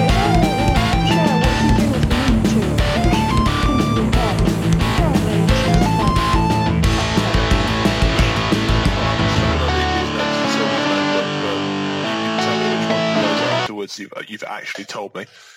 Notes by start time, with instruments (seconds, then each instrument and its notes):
0.08 picked electric bass A1, distorted electric guitar A2 E3 A3, lead electric guitar F5, kick, open hi-hat
0.24 distorted electric guitar A2 E3, picked electric bass A2
0.34 kick
0.42 picked electric bass A1, distorted electric guitar A2 E3, lead electric guitar G5, snare, open hi-hat
0.58 picked electric bass G1, distorted electric guitar A2 E3
0.68 kick
0.75 picked electric bass A1, distorted electric guitar A2 E3 A3, lead electric guitar F5, kick, open hi-hat
0.93 picked electric bass A2, distorted electric guitar A2 E3, lead electric guitar G5, kick
1.08 distorted electric guitar A2 E3, picked electric bass A2, lead electric guitar A5, snare
1.24 distorted electric guitar A2 E3, picked electric bass A2, snare
1.41 picked electric bass D1, distorted electric guitar D2 A2 D3, kick, open hi-hat, crash
1.59 picked electric bass D1, distorted electric guitar D2 A2
1.69 kick
1.76 picked electric bass D1, distorted electric guitar D2 A2, snare, open hi-hat
1.93 picked electric bass D1, distorted electric guitar D2 A2
2.03 kick
2.11 picked electric bass D1, distorted electric guitar D2 A2 D3, kick, open hi-hat
2.28 picked electric bass F#1, distorted electric guitar D2 A2, kick
2.44 picked electric bass B1, distorted electric guitar D2 A2, snare, open hi-hat
2.62 distorted electric guitar D2 A2, picked electric bass D2
2.78 picked electric bass D1, distorted electric guitar D2 A2 D3, lead electric guitar D5, kick, open hi-hat
2.95 picked electric bass D2, distorted electric guitar D2 A2, lead electric guitar F5
3.04 kick
3.13 picked electric bass D1, distorted electric guitar D2 A2, lead electric guitar A5, snare, open hi-hat
3.29 picked electric bass B1, distorted electric guitar D2 A2, lead electric guitar C6
3.37 kick
3.46 picked electric bass D1, distorted electric guitar D2 A2 D3, lead electric guitar D6, kick, open hi-hat
3.62 distorted electric guitar D2 A2, picked electric bass D2, lead electric guitar D6, kick
3.79 distorted electric guitar D2 A2, picked electric bass D2, snare, open hi-hat
3.96 picked electric bass B1, distorted electric guitar D2 A2
4.13 picked electric bass A1, distorted electric guitar A2 E3 A3, kick, open hi-hat
4.29 picked electric bass A1, distorted electric guitar A2 E3
4.39 kick
4.45 picked electric bass A1, distorted electric guitar A2 E3, snare, open hi-hat
4.62 picked electric bass A1, distorted electric guitar A2 E3
4.73 kick
4.79 picked electric bass A1, distorted electric guitar A2 E3 A3, kick, open hi-hat
4.96 picked electric bass C#2, distorted electric guitar A2 E3, kick
5.14 picked electric bass G1, distorted electric guitar A2 E3, snare, open hi-hat
5.30 distorted electric guitar A2 E3, picked electric bass A2
5.47 picked electric bass A1, distorted electric guitar A2 E3 A3, lead electric guitar C5, kick, open hi-hat
5.64 distorted electric guitar A2 E3, picked electric bass A2
5.68 lead electric guitar F5
5.74 kick
5.81 picked electric bass A1, distorted electric guitar A2 E3, snare, open hi-hat
5.86 lead electric guitar A5
5.99 picked electric bass G1, distorted electric guitar A2 E3, lead electric guitar C6
6.07 kick
6.16 picked electric bass A1, distorted electric guitar A2 E3 A3, lead electric guitar C6, kick, open hi-hat
6.33 picked electric bass A2, distorted electric guitar A2 E3, lead electric guitar A5, kick
6.50 distorted electric guitar A2 E3, picked electric bass A2, snare
6.66 picked electric bass A2, distorted electric guitar A2 E3, floor tom
6.83 picked electric bass A1, distorted electric guitar A2 E3 A3, kick, crash
7.00 picked electric bass A1, distorted electric guitar A2 E3 A3, crash
7.16 picked electric bass A1, distorted electric guitar A2 E3 A3, snare, crash
7.33 picked electric bass A1, distorted electric guitar A2 E3 A3, kick, crash
7.51 picked electric bass G2, distorted electric guitar A2 E3 A3, kick, crash
7.67 picked electric bass A1, distorted electric guitar A2 E3 A3, crash
7.85 picked electric bass A1, distorted electric guitar A2 E3 A3, snare, crash
8.02 picked electric bass A1, distorted electric guitar A2 E3 A3, kick, crash
8.18 picked electric bass A1, distorted electric guitar A2 E3 A3, kick, crash
8.35 picked electric bass A1, distorted electric guitar A2 E3 A3, crash
8.51 picked electric bass A1, distorted electric guitar A2 E3 A3, snare, crash
8.68 picked electric bass A1, distorted electric guitar A2 E3 A3, kick, crash
8.83 picked electric bass G2, distorted electric guitar A2 E3 A3, kick, snare
9.01 picked electric bass A1, distorted electric guitar A2 E3 A3
9.17 picked electric bass A1, distorted electric guitar A2 E3 A3, mid tom
9.35 picked electric bass A1, distorted electric guitar A2 E3 A3, floor tom
9.51 distorted electric guitar D2 A2 D3
9.69 lead electric guitar F#4 F#5
10.19 lead electric guitar D4 D5
10.44 lead electric guitar C#4 C#5
10.68 distorted electric guitar D2 A2 D3
10.78 lead electric guitar D4 D5
10.85 distorted electric guitar G2 D3 G3, lead electric guitar D4 D5
12.04 distorted electric guitar A2 E3 A3
12.39 lead electric guitar F#4 F#5
12.90 lead electric guitar E4 E5
13.16 lead electric guitar D4 D5
13.22 distorted electric guitar A2 E3 A3
13.39 distorted electric guitar B2 F#3 B3
13.52 lead electric guitar E4 E5
13.59 lead electric guitar F#4 F#5